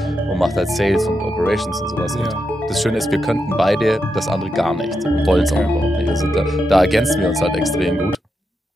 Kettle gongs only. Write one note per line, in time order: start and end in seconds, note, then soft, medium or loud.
0.00 1.41 A2 medium
0.43 0.51 D#4 soft
0.94 2.44 A4 medium
1.47 1.55 D#4 soft
1.97 3.47 D3 medium
2.49 2.57 D#4 soft
3.01 4.50 D4 medium
3.51 3.59 D#4 soft
4.02 5.52 D3 medium
4.54 4.62 D#4 soft
5.05 6.55 D4 medium
5.10 8.12 D2 loud
5.57 5.65 D#4 soft
6.59 6.67 D#4 soft
7.10 7.60 D#4 medium
7.61 7.69 D#4 soft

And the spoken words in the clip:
und macht halt Sales und Operations und sowas. Und Ja. das Schöne ist, wir könnten beide das andere gar nicht und wollen es Okay. auch überhaupt nicht. Also da, da ergänzen wir uns halt extrem gut.